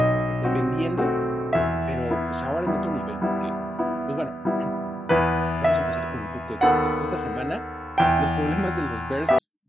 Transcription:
grand piano
Already playing: B1 D#5
0.44 C4 F#4
0.98 A3 C4 F#4
1.53 E2 E5
2.11 B3 E4
2.67 G3 B3 E4
3.22 G3 B3 E4
3.79 B3 E4
4.45 G3 B3 E4
5.09 E2 B3 E4 B4
5.64 E5
6.61 D#2 B3 A4 F#5
7.98 E2 G5
9.29 B3 G4 E5

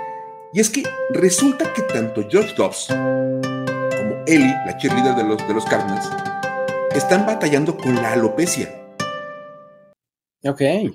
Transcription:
guzheng
Already playing: A4 C5 D5 E5
0.84 C5
1.38 D5
1.64 C5
1.89 E5
2.41 E5
2.72 D5
2.89 C3 C5
3.43 D5
3.67 C5
3.91 E5
4.36 G5
4.41 E5
4.89 G3 G4
5.39 A4
5.66 G4
5.73 G4
5.80 G4
5.88 G4
5.96 G4
6.04 G4
6.11 G4
6.18 G4
6.25 G4
6.43 C5
6.68 C5
6.91 G3 G4
7.18 D4
7.69 F#4
7.79 F4 A5 C6
7.86 E5 G5
7.94 E4 C5 D5
8.47 E5
8.79 D5
9.00 D5

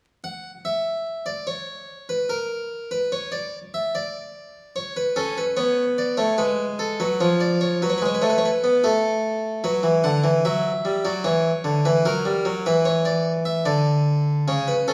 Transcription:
harpsichord
0.24 F#5
0.65 E5
1.26 D5
1.47 C#5
2.09 B4
2.29 A#4
2.91 B4
3.12 C#5
3.32 D5
3.74 E5
3.95 D5
4.76 C#5
4.97 B4
5.16 C#4 A4
5.38 B4
5.57 B3 C#5
5.98 D5
6.17 A3 C#5
6.38 G#3 B4
6.79 A4
7.00 F#3 B4
7.21 F3 C#5
7.40 D5
7.61 C#5
7.82 F#3 B4
7.90 C#5
7.98 B4
8.02 G#3 C#5
8.14 B4
8.22 A3 C#5
8.30 B4
8.38 C#5
8.45 B4
8.64 B3
8.84 A3 A4
9.64 F#3 B4
9.83 E3
10.04 D3 F#5
10.24 E3
10.45 F#3 E5
10.85 G3
11.05 F#3 D5
11.24 E3 C#5
11.64 D3
11.85 E3 B4
12.05 F#3 A#4
12.25 G3
12.45 F#3
12.66 E3 B4
12.85 C#5
13.05 D5
13.45 E5
13.65 D3 D5
14.48 C#3 C#5
14.68 B4
14.88 C#4 A4

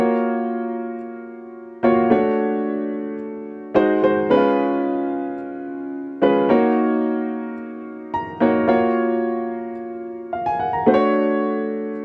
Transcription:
grand piano
Already playing: A#3 F4 F#4 C#5
1.83 A#3 F4 F#4 C#5
2.10 A3 D4 F#4 C#5
3.74 G#3 D#4 F#4 C5
4.02 G#3 D#4 F#4 C5
4.30 G#3 C#4 D#4 B4
4.37 F4
6.22 G#3 C#4 F4 B4
6.49 A#3 D#4 F#4 C#5
8.14 A#5
8.40 A#3 D#4 F#4 C#5 F#5
8.68 A#3 F4 F#4 C#5
10.33 F5
10.46 G#5
10.59 F#5
10.73 A#5
10.86 A3 D4 F#4 C5
10.94 C#5

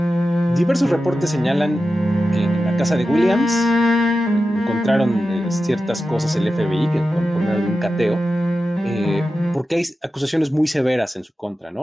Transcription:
cello
Already playing: F3
0.85 C#3
1.15 D#3
1.44 G3
1.75 G#2 F3
3.08 A#3
4.26 G#3
4.56 A#3
4.83 G#3
5.13 G3
5.44 F3
5.72 G3
6.02 D#3
6.32 F3
6.59 D#3
7.12 F3
7.41 G3
7.67 F3
8.76 G3
9.04 D#3
9.32 F3

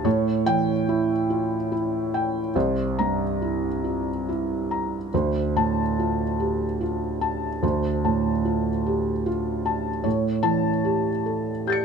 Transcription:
felt piano
0.04 A2 C#5
0.46 E3 G5
0.89 E4
1.30 F4
1.72 E4
2.14 G5
2.55 C2 C5
2.99 G2 A#5
3.42 E4
3.84 F4
4.29 E4
4.71 A#5
5.14 D2 C5
5.56 A2 A5
5.99 F4
6.40 G4
6.81 F4
7.21 A5
7.63 D2 C5
8.05 A2 A5
8.45 F4
8.86 G4
9.26 F4
9.66 A5
10.04 A2 C#5
10.43 E3 A5
10.85 G4
11.26 A4
11.67 G4 G6 A6
11.72 C#7

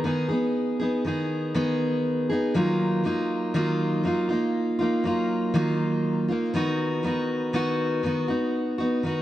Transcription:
steel-string acoustic guitar
0.04 D#3 B3 D#4 G#4
0.29 B3 D#4 G#4
0.79 B3 D#4 G#4
1.05 D#3 B3 D#4 G#4
1.54 D#3 B3 D#4 G#4
2.29 B3 D#4 G#4
2.54 D#3 F#3 A#3 D#4 F4
3.04 F#3 A#3 D#4 F4
3.54 D#3 F#3 A#3 D#4 F4
4.03 F#3 A#3 D#4 F4
4.29 A#3 D#4 F4
4.79 A#3 D#4 F4
5.04 F#3 A#3 D#4 F4
5.54 D#3 F#3 A#3 D#4 F4
6.28 A#3 D#4 F4
6.54 D#3 B3 D#4 F#4
7.03 D#3 B3 D#4 F#4
7.53 D#3 B3 D#4 F#4
8.03 D#3 B3 D#4 F#4
8.28 B3 D#4 F#4
8.78 B3 D#4 F#4
9.03 D#3 B3 D#4 F#4

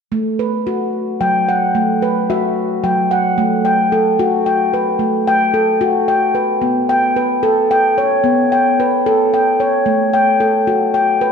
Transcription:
handpan
0.12 A3
0.39 B4
0.67 F#4
1.21 F#3 G5
1.49 F#5
1.75 A3
2.02 B4
2.30 F#4 E5
2.83 F#3 G5
3.11 F#5
3.38 A3
3.65 G5
3.92 A4
4.19 F#4
4.46 G5
4.74 B4
4.99 A3
5.27 G5
5.54 A4
5.81 F#4
6.08 G5
6.35 B4
6.62 B3
6.89 G5
7.16 B4
7.43 A4
7.71 G5
7.98 C#5
8.24 B3
8.52 G5
8.80 B4
9.06 A4
9.34 G5
9.60 C#5
9.86 A3
10.13 G5
10.40 A4
10.67 F#4
10.94 G5
11.21 B4

